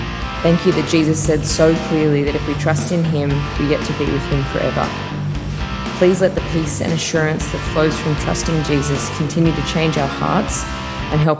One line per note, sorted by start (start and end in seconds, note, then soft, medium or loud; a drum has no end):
0.00 0.20 A#1 medium
0.00 0.21 A#2 medium
0.00 0.21 F3 medium
0.00 0.21 A#3 loud
0.22 0.46 C2 loud
0.22 0.47 C3 loud
0.22 0.47 G3 loud
0.22 0.47 C4 loud
0.22 kick loud
0.22 open hi-hat medium
0.47 0.72 D2 loud
0.47 0.72 D3 medium
0.47 0.73 A3 medium
0.47 0.73 D4 medium
0.72 0.98 G1 medium
0.72 0.98 G2 medium
0.72 0.98 D3 loud
0.72 0.99 G3 medium
0.72 snare loud
0.72 open hi-hat medium
0.99 1.23 G1 medium
0.99 1.20 G2 medium
0.99 1.20 D3 medium
1.25 1.49 G1 medium
1.25 1.46 G2 medium
1.25 1.46 D3 medium
1.25 kick medium
1.25 open hi-hat medium
1.49 1.98 C2 medium
1.49 2.01 C3 medium
1.49 2.01 G3 loud
1.49 2.01 C4 loud
1.49 kick loud
1.76 snare loud
1.76 open hi-hat medium
2.01 2.26 G1 medium
2.01 2.22 G2 medium
2.01 2.22 D3 medium
2.27 2.51 G1 medium
2.27 2.52 G2 medium
2.27 2.52 D3 loud
2.27 2.52 G3 loud
2.27 kick loud
2.27 open hi-hat medium
2.53 2.77 G1 medium
2.53 2.74 G2 medium
2.53 2.74 D3 medium
2.79 snare loud
2.79 open hi-hat medium
3.04 3.28 G1 medium
3.04 3.25 G2 medium
3.04 3.25 D3 medium
3.29 3.54 G1 medium
3.29 3.55 G2 loud
3.29 3.54 D3 loud
3.29 3.54 G3 loud
3.29 kick loud
3.29 open hi-hat medium
3.43 snare soft
3.55 3.80 A#1 medium
3.55 3.80 A#2 medium
3.55 3.80 F3 loud
3.55 3.80 A#3 loud
3.55 kick loud
3.81 4.06 G1 medium
3.81 4.06 G2 medium
3.81 4.06 D3 medium
3.81 4.06 G3 loud
3.81 snare loud
3.81 open hi-hat medium
4.07 4.31 A#1 medium
4.07 4.32 A#2 medium
4.07 4.32 F3 medium
4.07 4.32 A#3 medium
4.07 kick loud
4.32 4.57 C2 loud
4.32 4.56 C3 medium
4.32 4.57 G3 medium
4.32 4.57 C4 medium
4.32 kick loud
4.32 open hi-hat medium
4.57 4.82 D2 medium
4.57 4.82 D3 medium
4.57 4.83 A3 medium
4.57 4.83 D4 medium
4.83 5.08 G1 medium
4.83 5.07 G2 medium
4.83 5.08 D3 loud
4.83 5.09 G3 loud
4.83 snare loud
4.83 open hi-hat medium
5.09 5.34 G1 medium
5.09 5.30 G2 medium
5.09 5.30 D3 medium
5.34 5.59 G1 medium
5.34 5.55 G2 medium
5.34 5.55 D3 medium
5.34 kick medium
5.34 open hi-hat medium
5.49 snare soft
5.59 6.09 C2 medium
5.59 6.11 C3 loud
5.59 6.11 G3 loud
5.59 6.11 C4 loud
5.59 kick loud
5.86 snare loud
5.86 open hi-hat medium
6.11 6.36 G1 medium
6.11 6.32 G2 medium
6.11 6.32 D3 medium
6.38 6.62 G1 loud
6.38 6.63 G2 medium
6.38 6.63 D3 loud
6.38 6.63 G3 medium
6.38 kick loud
6.38 open hi-hat medium
6.63 6.87 G1 medium
6.63 6.84 G2 medium
6.63 6.84 D3 medium
6.88 snare loud
6.88 open hi-hat medium
7.15 7.39 G1 medium
7.15 7.35 G2 medium
7.15 7.36 D3 medium
7.40 7.65 G1 loud
7.40 7.65 G2 medium
7.40 7.66 D3 medium
7.40 7.66 G3 loud
7.40 kick loud
7.40 open hi-hat medium
7.54 snare soft
7.66 7.90 A#1 medium
7.66 7.91 A#2 loud
7.66 7.91 F3 loud
7.66 7.92 A#3 loud
7.66 kick loud
7.91 8.16 G1 medium
7.91 8.16 G2 loud
7.91 8.17 D3 loud
7.91 8.17 G3 medium
7.91 snare loud
7.91 open hi-hat medium
8.17 8.42 A#1 medium
8.17 8.42 A#2 medium
8.17 8.42 F3 loud
8.17 8.42 A#3 loud
8.17 kick loud
8.43 8.68 C2 loud
8.43 8.68 C3 medium
8.43 8.68 G3 medium
8.43 8.68 C4 loud
8.43 kick loud
8.43 open hi-hat medium
8.68 8.93 D2 medium
8.68 8.93 D3 medium
8.68 8.94 A3 medium
8.68 8.94 D4 loud
8.95 9.19 G1 medium
8.95 9.18 G2 medium
8.95 9.19 D3 medium
8.95 9.20 G3 loud
8.95 snare loud
8.95 open hi-hat medium
9.19 9.45 G1 medium
9.19 9.40 G2 medium
9.19 9.41 D3 medium
9.45 9.94 C2 loud
9.45 9.96 C3 medium
9.45 9.96 G3 medium
9.45 9.96 C4 loud
9.45 kick loud
9.45 open hi-hat medium
9.59 snare soft
9.97 10.45 C#2 medium
9.97 10.47 C#3 medium
9.97 10.47 G#3 medium
9.97 10.48 C#4 loud
9.97 snare loud
9.97 open hi-hat medium
10.48 10.96 C2 loud
10.48 10.99 C3 medium
10.48 10.99 G3 loud
10.48 10.99 C4 loud
10.48 kick loud
10.48 open hi-hat medium
10.99 11.23 G1 medium
10.99 11.23 G2 medium
10.99 11.23 D3 medium
10.99 11.23 G3 loud
10.99 kick medium
11.12 kick medium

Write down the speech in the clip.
Thank you that Jesus said so clearly that if we trust in him, we get to be with him forever. Please let the peace and assurance that flows from trusting Jesus continue to change our hearts and help